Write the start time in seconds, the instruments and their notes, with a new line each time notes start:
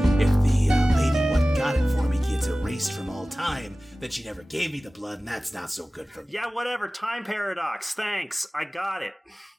Already playing: nylon-string guitar E3 B3 D4, alto saxophone D4
0.04 upright bass G1, nylon-string guitar G2, kick, cross-stick, snare
0.26 snare
0.47 snare
0.68 nylon-string guitar E3 B3 D4, alto saxophone F#5, kick, snare
0.90 upright bass D2, nylon-string guitar D3, kick, cross-stick, snare
0.95 alto saxophone E5
1.11 alto saxophone D#5, snare
1.33 upright bass D2, nylon-string guitar E3 B3 D4, cross-stick, snare
1.38 alto saxophone D5
1.54 alto saxophone C5, kick, snare
1.76 upright bass C2, nylon-string guitar C3 E3 B3 D4, kick, snare
1.81 alto saxophone B4
1.97 alto saxophone D4, cross-stick, snare
2.19 alto saxophone G4, snare
2.40 nylon-string guitar E3 B3 D4, alto saxophone B4, kick, snare
2.62 nylon-string guitar G2, upright bass G2, alto saxophone A4, kick, snare
2.83 alto saxophone G4, cross-stick, snare
3.05 upright bass G2, nylon-string guitar E3 B3 D4, snare
3.09 alto saxophone E4
3.27 alto saxophone C#4, kick, snare
3.48 upright bass A1, nylon-string guitar A2 G3 C4 E4, alto saxophone D4, kick, cross-stick, snare
3.69 snare
3.91 nylon-string guitar G3 C4 E4, snare
4.12 kick, snare
4.33 upright bass E2, nylon-string guitar E3 G3 C4 E4, kick, cross-stick, snare
4.55 snare
4.77 upright bass E2, nylon-string guitar G3 C4 E4, cross-stick, snare
4.98 kick, snare
5.19 upright bass D2, nylon-string guitar D3 A3 C4 F#4, kick, snare
5.23 alto saxophone F#4
5.40 nylon-string guitar A3 C4 F#4, cross-stick, snare
5.45 alto saxophone A4
5.62 snare
5.83 kick, snare
6.04 upright bass A1, nylon-string guitar A2 A3 C4 F#4, kick, snare
6.27 nylon-string guitar A3 C4 F#4, cross-stick, snare
6.48 upright bass A1, snare
6.69 kick, snare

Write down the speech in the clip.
if the uh, lady what got it for me gets erased from all time, then she never gave me the blood, and that's not so good for me. Yeah, whatever. Time paradox. Thanks. I got it.